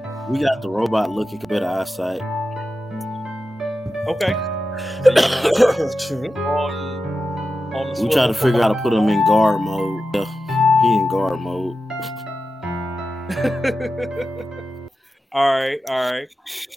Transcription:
Already playing: A3 C4 A4 B4 D5
0.04 A2 E5
0.78 A3
1.49 D5
2.19 A2 A4
2.56 B4
2.90 A3
3.25 C5
3.60 D5
3.94 D5
4.29 F#2 D#5
4.98 C#3
5.68 C#5
6.35 F#2 G#4
6.69 A#4
7.04 D3
7.37 B4
7.71 C#5
8.40 C3 E5
8.73 G5
9.08 E3 A5
9.43 A#5
9.78 C6
10.13 C6
10.48 C3 A5
11.19 C4
11.90 F5
12.26 E5
12.62 F2 F5
12.98 E5
13.36 C3 D5
14.11 C5
14.51 C5

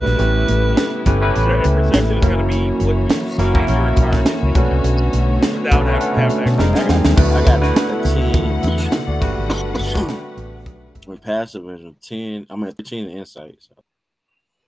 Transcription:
Already playing: D3 E3 G3 A3 D4 E4 F#4 G4 A4 B4
0.06 A#1, snare
0.18 A1 C#3 A3 B3 C#4 E4 G4 B4, closed hi-hat, muted conga
0.48 A1, closed hi-hat, muted conga
0.77 snare, closed hi-hat, high conga
1.06 G1 A3 C#4 E4 G4 B4, kick, closed hi-hat, muted conga
1.21 A3 C#4 E4 G4 B4
1.36 A1, closed hi-hat
1.64 C#2, closed hi-hat, muted conga
1.93 A1, snare, closed hi-hat, high conga
2.22 F#1 E3 F#3 A#3 C#4 E4 F#4 A#4 C#5, kick, closed hi-hat, high conga
2.52 closed hi-hat
2.80 F#1, closed hi-hat, muted conga
3.10 snare, closed hi-hat, high conga
3.38 F#1 A#3 C#4 E4 F#4 A#4, closed hi-hat, muted conga
3.54 A#3 C#4 E4 F#4 A#4, kick
3.67 A#1, closed hi-hat, low conga
3.97 B1, kick, closed hi-hat, muted conga
4.13 kick, snare
4.25 snare, closed hi-hat, high conga
4.43 C#2
4.55 B1 D3 A3 B3 C#4 D4 F#4 B4, kick, closed hi-hat, high conga
4.71 C2
4.84 B1, closed hi-hat, muted conga
5.13 B1, closed hi-hat, muted conga
5.42 snare, closed hi-hat, high conga
5.71 B1 A3 C#4 D4 F#4 B4 D5, kick, closed hi-hat, muted conga
5.87 A3 C#4 D4 F#4 B4 E5
6.01 F#5, closed hi-hat
6.17 B2
6.29 closed hi-hat, muted conga
6.46 B2, snare
6.58 F1 F3 G3 G#3 A#3 C4 D#4 F4 A#4 G5, snare, high conga
6.74 G#5, snare
6.89 E2, snare, high conga
7.04 D#2, snare
7.16 D2 A3 B3 D4 E4 F#4 B4 F#5, kick, crash
7.20 D3 E4
7.46 D2, kick, closed hi-hat, muted conga
7.61 A3 D4 E4 F#4 B4, snare
7.76 snare, closed hi-hat, high conga
8.05 C#2, closed hi-hat, muted conga
8.34 D2, kick, closed hi-hat, low conga
8.63 E2 E5, closed hi-hat, muted conga
8.78 A4 F#5, snare
8.92 snare, closed hi-hat, high conga
9.07 D2 F#4 D5
9.21 G1 G3 A3 B3 D4 F#4 G4 B4, kick, crash, high conga
9.37 G#1
9.51 G1, closed hi-hat
9.79 G1, closed hi-hat, muted conga
9.94 A3 D4 F#4 G4 B4, kick, snare
10.09 snare, closed hi-hat, high conga
10.37 A1, closed hi-hat, muted conga
10.66 B1, kick, closed hi-hat
10.95 G1 E5, kick, closed hi-hat, muted conga
11.10 F#5
11.23 A1 G5, snare, high conga
11.39 B5
11.52 G#1 A3 D4 F#4 G4 B4, mid tom, high conga
11.69 floor tom

